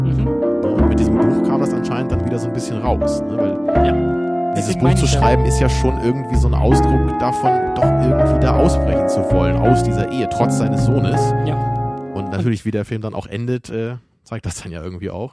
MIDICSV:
0, 0, Header, 1, 4, 480
1, 0, Start_track
1, 0, Tempo, 740741
1, 500, Time_signature, 4, 2, 24, 8
1, 7998, End_track
2, 0, Start_track
2, 0, Title_t, "Felt piano"
2, 0, Program_c, 0, 0
2, 0, Control_c, 0, 64, 127
2, 0, Note_on_c, 0, 55, 85
2, 0, Note_on_c, 0, 58, 76
2, 0, Note_on_c, 0, 60, 72
2, 0, Note_on_c, 0, 62, 70
2, 0, Note_on_c, 0, 63, 89
2, 167, Note_on_c, 0, 70, 65
2, 171, Note_off_c, 0, 62, 0
2, 171, Note_on_c, 0, 62, 52
2, 259, Note_off_c, 0, 70, 0
2, 261, Note_off_c, 0, 62, 0
2, 270, Note_on_c, 0, 74, 65
2, 276, Note_on_c, 0, 65, 56
2, 397, Note_off_c, 0, 74, 0
2, 400, Note_off_c, 0, 65, 0
2, 412, Note_on_c, 0, 72, 56
2, 417, Note_off_c, 0, 63, 0
2, 417, Note_on_c, 0, 63, 50
2, 494, Note_on_c, 0, 53, 77
2, 504, Note_on_c, 0, 57, 72
2, 508, Note_off_c, 0, 60, 0
2, 508, Control_c, 0, 64, 0
2, 510, Note_off_c, 0, 58, 0
2, 511, Note_off_c, 0, 55, 0
2, 515, Note_on_c, 0, 60, 71
2, 523, Note_on_c, 0, 62, 75
2, 535, Note_on_c, 0, 64, 86
2, 627, Control_c, 0, 64, 127
2, 633, Note_off_c, 0, 72, 0
2, 636, Note_off_c, 0, 63, 0
2, 657, Note_off_c, 0, 53, 0
2, 662, Note_off_c, 0, 57, 0
2, 667, Note_off_c, 0, 60, 0
2, 671, Note_off_c, 0, 62, 0
2, 677, Note_off_c, 0, 64, 0
2, 733, Note_on_c, 0, 53, 80
2, 742, Note_on_c, 0, 57, 69
2, 752, Note_on_c, 0, 60, 78
2, 764, Note_on_c, 0, 62, 72
2, 773, Note_on_c, 0, 64, 94
2, 1333, Note_off_c, 0, 53, 0
2, 1338, Note_off_c, 0, 57, 0
2, 1343, Note_off_c, 0, 60, 0
2, 1349, Note_off_c, 0, 62, 0
2, 1353, Note_off_c, 0, 64, 0
2, 1950, Note_on_c, 0, 74, 75
2, 1960, Note_on_c, 0, 62, 58
2, 2174, Note_off_c, 0, 62, 0
2, 2180, Note_off_c, 0, 74, 0
2, 2189, Note_on_c, 0, 74, 77
2, 2202, Note_on_c, 0, 62, 56
2, 2379, Note_off_c, 0, 62, 0
2, 2385, Note_on_c, 0, 76, 60
2, 2392, Note_off_c, 0, 74, 0
2, 2421, Note_off_c, 0, 76, 0
2, 2428, Control_c, 0, 64, 0
2, 2429, Note_on_c, 0, 53, 56
2, 2429, Note_on_c, 0, 77, 98
2, 2436, Note_on_c, 0, 60, 50
2, 2438, Note_on_c, 0, 76, 60
2, 2442, Note_on_c, 0, 65, 69
2, 2525, Control_c, 0, 64, 127
2, 3358, Note_off_c, 0, 77, 0
2, 3365, Note_off_c, 0, 65, 0
2, 3383, Note_on_c, 0, 81, 91
2, 3395, Note_on_c, 0, 69, 72
2, 4075, Note_off_c, 0, 81, 0
2, 4078, Note_off_c, 0, 53, 0
2, 4081, Note_off_c, 0, 60, 0
2, 4081, Note_off_c, 0, 69, 0
2, 4082, Note_off_c, 0, 76, 0
2, 4108, Control_c, 0, 64, 0
2, 4226, Control_c, 0, 64, 127
2, 4342, Note_on_c, 0, 52, 55
2, 4347, Note_on_c, 0, 59, 49
2, 4349, Note_on_c, 0, 80, 110
2, 4351, Note_on_c, 0, 63, 61
2, 4351, Note_on_c, 0, 68, 85
2, 4674, Note_off_c, 0, 52, 0
2, 4677, Note_off_c, 0, 59, 0
2, 4679, Note_off_c, 0, 63, 0
2, 4799, Note_off_c, 0, 68, 0
2, 4828, Note_on_c, 0, 78, 98
2, 4835, Note_on_c, 0, 66, 75
2, 4839, Note_off_c, 0, 80, 0
2, 5051, Note_off_c, 0, 66, 0
2, 5066, Note_on_c, 0, 76, 95
2, 5071, Note_off_c, 0, 78, 0
2, 5071, Note_on_c, 0, 64, 70
2, 5253, Note_off_c, 0, 64, 0
2, 5257, Note_on_c, 0, 74, 70
2, 5270, Note_off_c, 0, 76, 0
2, 5297, Note_off_c, 0, 74, 0
2, 5306, Note_on_c, 0, 75, 90
2, 5313, Note_on_c, 0, 63, 70
2, 5530, Note_off_c, 0, 63, 0
2, 5539, Note_on_c, 0, 73, 86
2, 5550, Note_off_c, 0, 75, 0
2, 5550, Note_on_c, 0, 61, 66
2, 5768, Note_off_c, 0, 61, 0
2, 5769, Note_off_c, 0, 73, 0
2, 5778, Note_on_c, 0, 73, 84
2, 5790, Note_on_c, 0, 61, 69
2, 6008, Note_off_c, 0, 61, 0
2, 6012, Note_off_c, 0, 73, 0
2, 6021, Note_on_c, 0, 73, 80
2, 6028, Control_c, 0, 64, 0
2, 6031, Note_on_c, 0, 61, 67
2, 6129, Control_c, 0, 64, 127
2, 6249, Note_off_c, 0, 61, 0
2, 6253, Note_on_c, 0, 77, 92
2, 6264, Note_on_c, 0, 65, 76
2, 6268, Note_off_c, 0, 73, 0
2, 6741, Note_on_c, 0, 49, 54
2, 6747, Note_on_c, 0, 56, 53
2, 6750, Note_on_c, 0, 60, 59
2, 7196, Note_off_c, 0, 65, 0
2, 7220, Note_on_c, 0, 80, 84
2, 7235, Note_on_c, 0, 68, 69
2, 7245, Note_off_c, 0, 77, 0
2, 7914, Note_off_c, 0, 80, 0
2, 7921, Note_off_c, 0, 68, 0
2, 7998, Note_off_c, 0, 49, 0
2, 7998, Note_off_c, 0, 56, 0
2, 7998, Note_off_c, 0, 60, 0
2, 7998, End_track
3, 0, Start_track
3, 0, Title_t, "Upright bass"
3, 0, Program_c, 1, 32
3, 0, Note_on_c, 1, 36, 88
3, 142, Note_off_c, 1, 36, 0
3, 508, Note_on_c, 1, 38, 109
3, 723, Note_off_c, 1, 38, 0
3, 1371, Note_on_c, 1, 41, 82
3, 1457, Note_off_c, 1, 41, 0
3, 1849, Note_on_c, 1, 38, 81
3, 2063, Note_off_c, 1, 38, 0
3, 2430, Note_on_c, 1, 38, 109
3, 2644, Note_off_c, 1, 38, 0
3, 3149, Note_on_c, 1, 36, 82
3, 3838, Note_off_c, 1, 36, 0
3, 4105, Note_on_c, 1, 37, 96
3, 4556, Note_off_c, 1, 37, 0
3, 5064, Note_on_c, 1, 37, 92
3, 5756, Note_off_c, 1, 37, 0
3, 6024, Note_on_c, 1, 34, 83
3, 6476, Note_off_c, 1, 34, 0
3, 6988, Note_on_c, 1, 34, 84
3, 7678, Note_off_c, 1, 34, 0
3, 7998, End_track
4, 0, Start_track
4, 0, Title_t, "Muted upright bass strokes"
4, 3050, Note_on_c, 9, 29, 48
4, 3115, Note_off_c, 9, 29, 0
4, 4960, Note_on_c, 9, 29, 46
4, 5025, Note_off_c, 9, 29, 0
4, 6883, Note_on_c, 9, 29, 46
4, 6948, Note_off_c, 9, 29, 0
4, 7998, End_track
0, 0, End_of_file